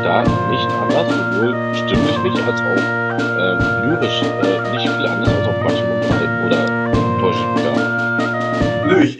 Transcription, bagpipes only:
Already playing: A#2 A#3 A#4
0.20 D5
0.27 C5
0.90 D5
1.11 F5
1.42 F5 G5
1.53 D#5
1.95 D5
2.16 C5
2.25 C5 D5
2.37 A#4
3.11 G5
3.19 F5
3.90 F5 G5
4.02 D#5
4.41 D5 F5
4.59 F5
4.64 D#5
4.77 G5
4.87 F5
5.27 D5
5.61 D#5
5.69 D5
6.12 A#4
6.86 D5
6.94 C5
7.57 D5
7.77 F5
8.19 D#5
8.25 F5
8.34 D#5
8.61 D5
8.83 D#5
8.94 G5

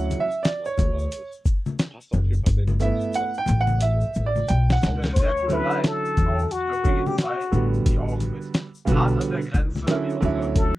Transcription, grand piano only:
Already playing: F#3 C#4 E4 F#5
0.20 E5
0.43 D5
0.66 C#5
2.80 A3 B3 E4 E5
3.15 F#5
3.38 G5
3.61 F#5
3.82 E5
4.26 D5
4.48 G5
4.72 F#5
5.48 D3 F#3 C#4
5.52 E4
6.83 D3 F#3 C#4
6.87 F#4
7.52 D3 G3 B3 F#4
8.85 C#3 G3 B3 F#4
8.92 D3
9.87 D3 F#3 C#4 E4
10.21 D3 F#3 C#4
10.25 E4

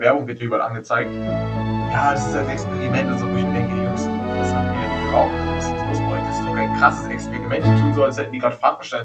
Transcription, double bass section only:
1.01 A1
2.10 G#1
2.64 F#1
4.22 F#1
4.75 E1
5.30 E1
5.87 A1
7.62 A1

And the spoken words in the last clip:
Werbung wird überall angezeigt ja, das ist halt Experiment und so, wo ich mir denke, Jungs, was habt ihr denn geraucht? Also was ist los bei euch? Das ist doch kein krasses Experiment. Die tun so, als hätten die gerade Frankenstein